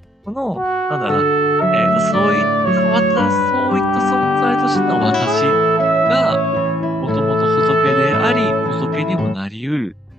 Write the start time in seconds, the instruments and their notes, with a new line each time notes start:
0.57 trumpet F#4
1.08 steel-string acoustic guitar D3 F#4, trumpet A4
1.61 steel-string acoustic guitar F#3, trumpet E5
1.88 steel-string acoustic guitar A3
2.13 steel-string acoustic guitar A2 D4, trumpet D5
2.41 steel-string acoustic guitar A3
2.65 steel-string acoustic guitar F#3, trumpet C#5
2.93 steel-string acoustic guitar D4
3.18 steel-string acoustic guitar G2 D4, trumpet B4
3.69 steel-string acoustic guitar G3, trumpet G4
3.97 steel-string acoustic guitar B3
4.22 steel-string acoustic guitar D3 D4
4.48 steel-string acoustic guitar B3
4.75 steel-string acoustic guitar G3, trumpet F#4
5.01 steel-string acoustic guitar A2 C#4
5.14 steel-string acoustic guitar E4
5.27 trumpet A4
5.53 steel-string acoustic guitar E3
5.79 steel-string acoustic guitar C#4, trumpet E5
6.05 steel-string acoustic guitar A2 E4
6.31 steel-string acoustic guitar C#4, trumpet C#5
6.56 steel-string acoustic guitar E3
6.83 steel-string acoustic guitar E4
7.08 steel-string acoustic guitar A2 E4, trumpet A4
7.61 steel-string acoustic guitar E3
7.87 steel-string acoustic guitar C#4
8.12 steel-string acoustic guitar A2 E4
8.39 steel-string acoustic guitar C#4
8.65 steel-string acoustic guitar E3
8.92 steel-string acoustic guitar E4
9.18 steel-string acoustic guitar A2 A4